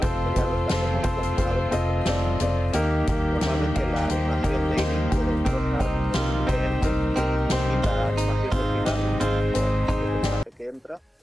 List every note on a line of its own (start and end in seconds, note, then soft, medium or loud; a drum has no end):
0.00 0.30 F1 loud
0.00 2.71 C3 medium
0.00 2.72 F3 medium
0.00 2.72 A3 medium
0.00 0.34 C4 medium
0.00 0.34 F4 medium
0.00 2.72 F4 medium
0.00 0.21 G4 soft
0.00 0.34 A4 medium
0.00 0.35 C5 medium
0.00 0.20 D#5 medium
0.00 kick medium
0.00 closed hi-hat medium
0.36 0.64 F1 medium
0.36 0.68 C4 medium
0.36 0.68 F4 medium
0.36 0.69 A4 medium
0.36 0.69 C5 medium
0.36 kick medium
0.36 closed hi-hat medium
0.69 0.98 F1 medium
0.69 1.02 C4 medium
0.69 1.02 F4 medium
0.69 1.02 A4 medium
0.69 1.03 C5 medium
0.69 snare medium
0.69 closed hi-hat medium
1.03 1.32 F1 medium
1.03 1.35 C4 loud
1.03 1.35 F4 medium
1.03 1.36 A4 medium
1.03 1.36 C5 loud
1.03 kick medium
1.03 closed hi-hat medium
1.23 closed hi-hat soft
1.37 1.66 F1 medium
1.37 1.69 C4 medium
1.37 1.70 F4 medium
1.37 1.70 A4 medium
1.37 1.70 C5 medium
1.37 kick medium
1.37 closed hi-hat medium
1.71 2.00 F1 medium
1.71 2.03 C4 medium
1.71 2.04 F4 medium
1.71 2.04 A4 medium
1.71 2.04 D#5 loud
1.71 closed hi-hat soft
2.05 2.34 F1 medium
2.05 2.38 C4 medium
2.05 2.38 F4 medium
2.05 2.39 A4 medium
2.05 2.39 D5 medium
2.05 snare medium
2.05 closed hi-hat medium
2.40 2.68 F1 medium
2.40 2.72 C4 medium
2.40 2.72 F4 medium
2.40 2.72 A4 medium
2.40 2.73 D5 medium
2.40 closed hi-hat medium
2.73 3.02 D#2 medium
2.73 5.44 D#3 medium
2.73 3.73 D#3 medium
2.73 7.80 G3 medium
2.73 3.05 A#3 medium
2.73 7.81 A#3 medium
2.73 3.06 D#4 medium
2.73 5.44 G4 medium
2.73 3.06 G4 medium
2.73 3.06 A#4 loud
2.73 closed hi-hat medium
3.07 3.36 D#2 medium
3.07 3.40 A#3 medium
3.07 3.40 D#4 medium
3.07 3.40 G4 medium
3.07 3.41 A#4 medium
3.07 kick medium
3.07 closed hi-hat medium
3.41 3.70 D#2 medium
3.41 3.73 A#3 medium
3.41 3.74 D#4 medium
3.41 3.74 G4 medium
3.41 3.74 A#4 medium
3.41 snare loud
3.41 closed hi-hat medium
3.75 4.04 D#2 medium
3.75 4.08 A#3 medium
3.75 4.08 D#4 medium
3.75 4.08 G4 medium
3.75 4.08 A#4 loud
3.75 kick medium
3.75 closed hi-hat medium
3.95 snare soft
4.10 4.38 D#2 loud
4.10 4.41 A#3 medium
4.10 4.42 D#4 medium
4.10 4.42 G4 medium
4.10 4.42 C5 medium
4.10 closed hi-hat medium
4.43 4.72 D#2 medium
4.43 4.75 A#3 medium
4.43 4.76 D#4 medium
4.43 4.76 G4 medium
4.43 4.76 A#4 medium
4.43 kick medium
4.43 closed hi-hat soft
4.77 5.06 D#2 medium
4.77 5.09 A#3 medium
4.77 5.09 D#4 medium
4.77 5.10 G4 medium
4.77 5.10 C5 medium
4.77 5.10 D#5 medium
4.77 snare medium
4.77 closed hi-hat medium
5.11 5.40 D#2 medium
5.11 5.43 A#3 medium
5.11 5.44 D#4 medium
5.11 5.44 G4 medium
5.11 5.44 A#4 medium
5.11 5.44 G5 medium
5.11 kick medium
5.11 closed hi-hat medium
5.45 5.75 C2 medium
5.45 6.44 C3 medium
5.45 10.43 C3 medium
5.45 5.77 C4 medium
5.45 5.79 C4 medium
5.45 5.78 D#4 medium
5.45 10.43 D#4 medium
5.45 5.78 G4 medium
5.45 5.78 A#4 loud
5.45 kick medium
5.45 closed hi-hat medium
5.79 6.08 C2 medium
5.79 6.11 C4 medium
5.79 6.12 D#4 medium
5.79 6.13 D#4 medium
5.79 6.12 G4 medium
5.79 6.12 C5 medium
5.79 kick medium
5.79 closed hi-hat medium
6.14 6.43 C2 medium
6.14 6.45 C4 medium
6.14 6.46 D#4 medium
6.14 6.47 F4 medium
6.14 6.47 G4 medium
6.14 6.47 A#4 medium
6.14 snare loud
6.14 closed hi-hat medium
6.47 6.77 C2 medium
6.47 6.79 C4 loud
6.47 6.80 D#4 medium
6.47 6.67 D#4 medium
6.47 6.80 G4 medium
6.47 6.80 C5 loud
6.47 kick medium
6.47 closed hi-hat medium
6.82 7.11 C2 medium
6.82 7.14 C4 medium
6.82 7.14 D#4 medium
6.82 7.14 G4 medium
6.82 7.15 A#4 medium
6.82 kick medium
6.82 closed hi-hat medium
7.16 7.45 C2 medium
7.16 7.34 C4 medium
7.16 7.48 C4 medium
7.16 7.48 D#4 medium
7.16 7.49 G4 medium
7.16 7.49 A#4 loud
7.16 closed hi-hat soft
7.49 7.79 C2 medium
7.49 7.82 C4 medium
7.49 7.82 D#4 medium
7.49 7.83 G4 medium
7.49 7.83 C5 medium
7.49 snare medium
7.49 closed hi-hat medium
7.83 8.40 G#1 medium
7.83 8.83 G#2 medium
7.83 10.43 D#3 medium
7.83 10.43 G#3 medium
7.83 8.47 C4 medium
7.83 8.48 D#4 medium
7.83 8.02 F4 medium
7.83 8.48 G#4 medium
7.83 8.48 C5 medium
7.83 kick loud
7.83 closed hi-hat medium
8.17 8.50 D#4 medium
8.17 closed hi-hat medium
8.51 8.80 G#1 medium
8.51 8.83 C4 medium
8.51 8.84 D#4 medium
8.51 8.85 F4 medium
8.51 8.84 G#4 medium
8.51 8.84 C5 medium
8.51 kick medium
8.51 closed hi-hat medium
8.85 9.15 G#1 medium
8.85 9.18 G#3 medium
8.85 9.17 C4 medium
8.85 9.18 D#4 medium
8.85 9.19 G4 medium
8.85 9.18 D#5 medium
8.85 snare loud
8.85 closed hi-hat medium
9.20 9.49 G#1 medium
9.20 9.52 C4 loud
9.20 9.52 D#4 medium
9.20 9.39 F4 medium
9.20 9.53 G#4 medium
9.20 9.53 C5 loud
9.20 closed hi-hat medium
9.54 9.83 G#1 loud
9.54 9.86 C4 medium
9.54 9.86 D#4 medium
9.54 9.86 G#4 medium
9.54 9.87 C5 medium
9.54 closed hi-hat medium
9.88 10.17 G#1 medium
9.88 10.20 C4 medium
9.88 10.20 D#4 medium
9.88 10.07 D#4 medium
9.88 10.20 G#4 medium
9.88 10.21 C5 loud
9.88 10.06 C6 medium
9.88 kick medium
9.88 closed hi-hat soft
10.08 10.22 G#5 medium
10.22 10.43 G#1 medium
10.22 10.43 C4 medium
10.22 10.43 D#4 medium
10.22 10.43 G#4 medium
10.22 10.43 D5 medium
10.22 10.41 G5 medium
10.22 snare medium
10.22 closed hi-hat medium